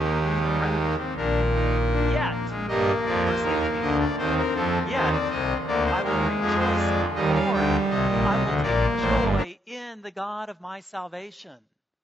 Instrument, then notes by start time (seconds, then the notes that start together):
pipe organ
Already playing: D#2 D#3 G4
0.02 A#3
0.22 G#3
0.41 G3
0.60 G#3
0.78 A#3
0.97 C4
1.16 A#1 A#2 D4 A#4
1.54 D#4
1.92 D4
2.10 C4
2.30 A#3
2.50 G#3
2.68 G2 G3 A#3 D#5
3.05 F2 F3 D5
3.25 C5
3.43 D#2 D#3 A#4
3.81 D2 D3 D#5
3.99 D5
4.18 D#2 D#3 C4 C5
4.38 A#4
4.55 F2 F3 A4
4.93 D#2 D#3 C4 C5
5.12 D5
5.30 C2 C3 D#5
5.67 D2 D3 A#3 D5
5.86 C5
6.03 D#2 D#3 G#3 A#4
6.41 F2 F3 G#4
6.59 C5
6.79 D5
7.15 D#2 D#3 G3 D#5
7.34 F5
7.53 D2 D3 G5
7.90 C2 C3 D#5
8.09 A#1 A#2
8.27 C2 C3
8.44 D2 D3
8.62 A#1 A#2 A#3 D5
9.00 A1 A2 C5
9.18 G1 G2
9.36 F1 F2 D4 A#4